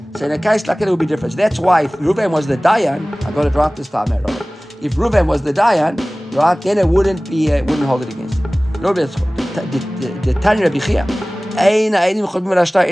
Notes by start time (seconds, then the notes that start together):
Already playing: A3 A4
0.02 riser
0.15 cross-stick, high bongo
0.24 cross-stick
0.37 high conga
0.66 open hi-hat
0.79 high conga
1.00 cross-stick, high conga
1.21 high conga
1.51 open hi-hat, high bongo, low conga
1.64 cross-stick
1.85 cross-stick, high bongo
1.93 cross-stick, high bongo
2.06 high conga
2.36 open hi-hat
2.49 high conga
3.13 cross-stick
3.21 open hi-hat, low conga
3.34 high bongo
3.43 A3 A4, kick, closed hi-hat, riser
3.55 cross-stick
3.64 cross-stick, closed hi-hat
3.77 closed hi-hat
3.85 closed hi-hat
4.06 kick, open hi-hat
4.28 snare, closed hi-hat
4.41 cross-stick
4.62 closed hi-hat
4.70 closed hi-hat
4.92 kick, open hi-hat
5.04 cross-stick
5.13 kick, closed hi-hat
5.34 cross-stick, closed hi-hat
5.47 closed hi-hat
5.56 closed hi-hat
5.77 open hi-hat
5.98 snare, closed hi-hat
6.32 snare, closed hi-hat
6.41 closed hi-hat
6.62 open hi-hat
6.83 kick, closed hi-hat
6.96 cross-stick
7.04 cross-stick, closed hi-hat
7.17 closed hi-hat
7.26 closed hi-hat
7.47 kick, open hi-hat
7.68 snare, closed hi-hat
7.81 cross-stick
8.02 closed hi-hat
8.11 closed hi-hat
8.32 kick, open hi-hat
8.45 cross-stick
8.53 kick, closed hi-hat
8.75 cross-stick, closed hi-hat
8.87 closed hi-hat
8.96 closed hi-hat
9.17 kick, open hi-hat
9.38 snare, closed hi-hat
9.72 snare, closed hi-hat
9.81 closed hi-hat
10.02 open hi-hat
10.23 kick, closed hi-hat
10.36 cross-stick
10.45 cross-stick, closed hi-hat
10.58 closed hi-hat
10.66 closed hi-hat
10.87 kick, open hi-hat
11.09 snare, closed hi-hat
11.22 cross-stick
11.43 closed hi-hat
11.51 closed hi-hat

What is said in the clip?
So in a case like that, it would be different. So that's why if Ruven was the Dayan, I got it right this time, eh, Robert? If Ruven was the Dayan, right, then it wouldn't be, uh, wouldn't hold it against him. The Tanya Bichia. You